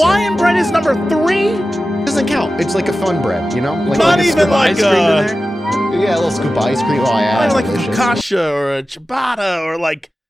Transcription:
Already playing: felt piano F2 G#3 C4 D#4 G4, ambient pad G#3 F4 D#5 G5, synth texture G4 G5
0.16 flute A#5
0.34 felt piano F2 G#3 C4
0.38 felt piano D#4 G4, flute A#5, cabasa
0.83 cabasa
1.01 felt piano F2 G#3 C4
1.05 felt piano D#4 G4, ambient pad F5
1.27 cabasa
1.72 cabasa
2.13 felt piano F2 G#3
2.17 felt piano C4 D#4, cabasa
2.21 felt piano G4
2.61 cabasa
2.79 felt piano F2 G#3
2.83 felt piano C4 D#4 G4
3.06 cabasa
3.50 cabasa
3.92 felt piano F2 G#3 C4 D#4, cabasa
3.96 felt piano G4
4.28 felt piano F2 G#3 C4 D#4
4.32 felt piano G#4
4.39 cabasa
4.56 felt piano G#2 A#3 C4
4.61 ambient pad G#3 A#3 C5, felt piano D#4 G4
4.83 cabasa
5.28 cabasa
5.64 felt piano G#2, flute C6
5.70 felt piano A#3 C4 D#4, cabasa
5.75 felt piano G4
6.17 cabasa
6.34 felt piano G#2 A#3 C4
6.40 felt piano D#4 G4
6.61 cabasa
6.75 flute A#5
6.97 flute A#5
7.06 cabasa
7.46 felt piano G#2 A#3 C4
7.50 felt piano D#4 G4, cabasa
7.95 cabasa
8.13 felt piano C#3 G#3 C4

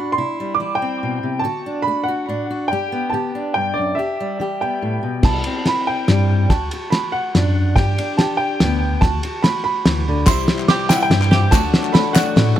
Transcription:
Already playing: steel-string acoustic guitar A2 D4 F#4, upright piano B5
0.12 upright piano C6
0.18 steel-string acoustic guitar C3 E4
0.40 steel-string acoustic guitar G3
0.55 upright piano D6
0.60 steel-string acoustic guitar E3 E4
0.75 upright piano G5
0.82 steel-string acoustic guitar C4
1.03 steel-string acoustic guitar B2
1.23 steel-string acoustic guitar C3
1.39 upright piano A5
1.44 steel-string acoustic guitar D3 F#4
1.66 steel-string acoustic guitar D4
1.82 upright piano B5
1.87 steel-string acoustic guitar A3 F#4
2.04 upright piano F#5
2.08 steel-string acoustic guitar F#4
2.28 steel-string acoustic guitar A2 D4
2.51 steel-string acoustic guitar F#4
2.68 steel-string acoustic guitar G2, upright piano G5
2.73 steel-string acoustic guitar G4
2.92 steel-string acoustic guitar B3
3.10 steel-string acoustic guitar D3, upright piano A5
3.14 steel-string acoustic guitar G4
3.35 steel-string acoustic guitar D4
3.54 steel-string acoustic guitar G2, upright piano G5
3.74 steel-string acoustic guitar F#2, upright piano D5
3.95 steel-string acoustic guitar E2, upright piano E5
3.99 steel-string acoustic guitar G4
4.20 steel-string acoustic guitar G3
4.40 steel-string acoustic guitar E3 G4
4.61 steel-string acoustic guitar B3, upright piano G5
4.82 steel-string acoustic guitar A2
5.03 steel-string acoustic guitar B2
5.23 tine electric piano C2, steel-string acoustic guitar C3 E4, upright piano A5, kick, snare, crash
5.44 steel-string acoustic guitar C4, ride
5.66 steel-string acoustic guitar E3 E4, upright piano B5, snare, ride
5.87 upright piano G5
6.08 steel-string acoustic guitar G2 G3, tine electric piano G2, snare, ride
6.50 steel-string acoustic guitar D3 F#4, upright piano A5, kick, snare, ride
6.71 steel-string acoustic guitar F#4, ride
6.90 steel-string acoustic guitar A3 F#4, upright piano B5, snare, ride
7.12 upright piano F#5
7.35 tine electric piano F#2, steel-string acoustic guitar A2 D4, snare, ride
7.76 tine electric piano G2, steel-string acoustic guitar G2 G4, upright piano G5, kick, snare, ride
7.98 steel-string acoustic guitar D4, ride
8.17 steel-string acoustic guitar D3 G4, upright piano A5, snare, ride
8.37 upright piano G5
8.60 tine electric piano D2, steel-string acoustic guitar G2 B3, snare, ride
9.01 tine electric piano D2, steel-string acoustic guitar D3 F#4, upright piano A5, kick, snare, ride
9.23 steel-string acoustic guitar F#4, ride
9.43 steel-string acoustic guitar A3 F#4, upright piano B5, snare, ride
9.64 upright piano B5
9.86 tine electric piano D2, steel-string acoustic guitar E3, snare, ride
10.08 steel-string acoustic guitar D3
10.26 tine electric piano C2, grand piano C2 C3 G3 E4 C5 E5, harmonium C3 G3 E4, steel-string acoustic guitar C3 E3 G3 C4 G4, five-string banjo E4, upright piano C6, kick, snare, clap, ride, tambourine
10.48 grand piano G3 E4 C5 E5, snare, ride
10.59 clap
10.68 steel-string acoustic guitar E3 G3 C4 G4, grand piano G3 E4 C5 E5, five-string banjo G4, upright piano D6, snare, ride
10.80 clap
10.89 grand piano G3 E4 C5 E5, five-string banjo E4, upright piano G5, snare, clap, tambourine
10.95 upright piano F#5
11.01 upright piano G5, clap
11.10 tine electric piano G2, steel-string acoustic guitar E3 G3 C4 G4, grand piano G3 E4 C5 E5, snare, clap, ride
11.22 clap
11.31 grand piano G3 E4 C5 E5, steel-string acoustic guitar G3 C4 G4, five-string banjo G4, snare
11.51 tine electric piano D2, grand piano D2 D3 F#3 D4 A4 D5, steel-string acoustic guitar D3 A3 D4 F#4, harmonium D3 A3 F#4, five-string banjo F#4, upright piano A5, kick, snare, clap, ride, tambourine
11.74 grand piano F#3 D4 A4 D5, snare, ride
11.83 clap
11.93 steel-string acoustic guitar D3 A3 D4, five-string banjo A4, grand piano A4 D5, upright piano B5, snare, ride
11.97 grand piano F#3 D4, steel-string acoustic guitar F#4
12.05 clap
12.13 grand piano F#3 D4 A4, five-string banjo F#4, upright piano F#5, snare, clap, tambourine
12.17 grand piano D5
12.26 clap
12.36 tine electric piano A2, steel-string acoustic guitar D3 A3 D4 F#4, grand piano F#3 D4 A4, snare, clap, ride
12.56 five-string banjo A4

